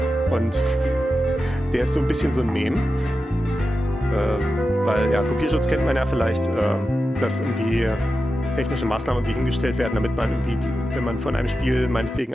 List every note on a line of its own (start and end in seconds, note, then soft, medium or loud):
0.00 0.21 D2 medium
0.00 0.55 F3 medium
0.00 0.55 C4 medium
0.00 0.57 D4 medium
0.00 0.56 A4 medium
0.00 0.28 C5 loud
0.27 0.49 F2 loud
0.27 0.55 D5 loud
0.54 0.99 C2 medium
0.54 0.81 F3 medium
0.54 0.83 C4 medium
0.54 0.79 C5 loud
0.58 0.83 D4 medium
0.58 0.84 A4 medium
0.80 1.25 F3 medium
0.80 1.26 C4 medium
0.80 1.37 C5 medium
0.85 1.26 D4 medium
0.85 1.23 A4 medium
1.11 1.32 E1 medium
1.24 1.38 C4 medium
1.24 1.38 D4 soft
1.24 1.37 A4 medium
1.36 1.72 F1 medium
1.36 1.80 F3 medium
1.36 1.81 C4 medium
1.36 1.80 D4 medium
1.36 3.30 A4 loud
1.36 1.78 A4 medium
1.79 2.13 C2 medium
1.79 2.20 C4 soft
1.79 2.20 D4 medium
1.79 2.20 A4 medium
2.19 2.48 D2 loud
2.19 2.74 F3 medium
2.19 2.75 C4 medium
2.19 2.77 D4 medium
2.19 2.77 A4 medium
2.48 2.70 F2 loud
2.75 3.20 C2 medium
2.75 3.02 F3 medium
2.75 3.03 C4 medium
2.75 3.04 D4 medium
2.75 3.04 A4 medium
3.03 3.46 F3 medium
3.03 3.47 C4 medium
3.03 3.46 D4 medium
3.03 3.44 A4 medium
3.31 3.53 A1 medium
3.45 3.59 C4 medium
3.45 3.59 D4 medium
3.45 3.58 A4 medium
3.58 3.93 G1 loud
3.58 4.01 G2 loud
3.58 4.01 D3 medium
3.58 4.01 F3 medium
3.58 4.01 B3 medium
3.58 3.99 F4 loud
3.87 4.53 G4 loud
4.01 4.33 C2 medium
4.01 4.39 F3 soft
4.01 4.40 B3 soft
4.01 4.41 F4 medium
4.39 4.63 D2 medium
4.39 4.94 D3 medium
4.39 4.96 F3 medium
4.39 4.98 B3 medium
4.39 4.97 F4 medium
4.57 5.54 B4 loud
4.69 4.91 G2 loud
4.95 5.40 D2 medium
4.95 5.21 D3 medium
4.95 5.22 F3 medium
4.95 5.24 B3 medium
4.95 5.25 F4 medium
5.22 5.66 D3 medium
5.22 5.66 F3 medium
5.22 5.66 B3 medium
5.22 5.65 F4 medium
5.51 5.73 B1 medium
5.51 7.45 C5 loud
5.66 5.78 F3 medium
5.66 5.79 B3 medium
5.66 5.79 F4 medium
5.78 6.13 C2 loud
5.78 6.21 C3 medium
5.78 6.22 G3 medium
5.78 6.19 E4 medium
6.20 6.53 F2 medium
6.20 6.59 G3 medium
6.20 6.61 E4 medium
6.59 6.83 G2 medium
6.59 7.14 C3 medium
6.59 7.16 G3 medium
6.59 7.18 E4 medium
6.88 7.11 C3 loud
7.15 7.73 G2 medium
7.15 7.42 C3 medium
7.15 7.43 G3 medium
7.15 7.44 B3 medium
7.15 7.45 E4 medium
7.43 7.86 C3 medium
7.43 7.87 G3 medium
7.43 7.87 B3 medium
7.43 7.85 E4 medium
7.71 7.94 B1 medium
7.86 7.98 G3 medium
7.86 7.99 B3 medium
7.86 7.99 E4 medium
7.99 9.06 C2 medium
7.99 8.42 C3 medium
7.99 8.42 G3 medium
7.99 8.43 B3 medium
7.99 8.41 E4 medium
8.43 8.70 G3 soft
8.43 8.69 B3 medium
8.43 8.68 E4 medium
8.69 9.26 C3 medium
8.69 9.26 G3 medium
8.69 9.25 B3 medium
8.69 9.24 E4 medium
9.10 9.32 G1 medium
9.24 9.83 G3 medium
9.24 9.81 B3 medium
9.24 9.80 E4 medium
9.38 9.82 B1 medium
9.80 10.18 G3 soft
9.80 10.19 B3 soft
9.80 10.20 E4 soft
9.93 10.15 B1 medium
10.19 11.28 C2 medium
10.19 10.63 C3 medium
10.19 10.63 G3 medium
10.19 10.63 B3 medium
10.19 10.61 E4 medium
10.62 10.91 G3 medium
10.62 10.90 B3 medium
10.62 10.89 E4 medium
10.90 11.48 C3 soft
10.90 11.47 G3 medium
10.90 11.47 B3 medium
10.90 11.46 E4 medium
11.31 11.54 G1 medium
11.46 12.05 G3 medium
11.46 12.03 B3 medium
11.46 12.01 E4 medium
11.59 12.04 B1 medium
12.02 12.18 G3 soft
12.02 12.18 B3 soft
12.02 12.18 E4 soft
12.15 12.18 B1 medium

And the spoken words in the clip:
Und der ist so ein bisschen so ein Mem, äh, weil ja, Kopierschutz kennt man ja vielleicht, äh, dass irgendwie technische Maßnahmen irgendwie hingestellt werden, damit man irgendwie, die, wenn man von einem Spiel meinetwegen